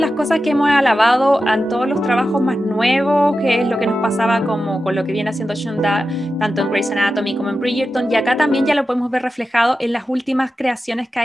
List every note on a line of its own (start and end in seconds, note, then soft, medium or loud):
0.00 0.67 A3 medium
0.00 0.67 D#4 medium
0.00 0.67 F#4 medium
0.00 0.67 B4 medium
1.41 1.96 A3 medium
1.41 1.96 D#4 medium
1.41 1.95 F#4 medium
1.41 1.96 B4 medium
1.95 2.84 G3 medium
1.95 2.85 D4 medium
1.95 2.84 E4 medium
1.95 2.85 F#4 medium
1.95 2.03 G4 medium
2.02 2.88 A4 medium
3.33 3.47 G4 medium
3.33 3.47 E5 medium
3.48 3.60 A4 medium
3.48 3.59 F#5 medium
3.60 3.74 B4 medium
3.60 3.73 G5 medium
3.75 4.01 G4 medium
3.75 4.00 E5 medium
3.86 4.32 G3 medium
3.86 4.32 B3 medium
3.86 4.32 F4 medium
3.86 4.32 A4 medium
4.41 5.30 E3 medium
4.41 5.30 C4 medium
4.41 5.31 D4 medium
4.41 5.31 B4 medium
5.77 6.45 E3 medium
5.77 6.45 C4 medium
5.77 6.45 D4 medium
5.77 6.45 B4 medium
6.59 7.48 A3 medium
6.59 7.48 C4 medium
6.59 7.49 D4 medium
6.59 7.49 G4 medium
6.59 7.49 B4 medium
7.96 8.10 G4 soft
7.96 8.10 E5 medium
8.11 8.37 E4 medium
8.11 8.37 C5 medium
8.38 8.64 C4 soft
8.38 8.64 A4 medium
8.51 8.73 A3 medium
8.51 8.58 D4 medium
8.51 8.73 F#4 medium
8.51 8.73 B4 medium
8.57 8.73 D#4 medium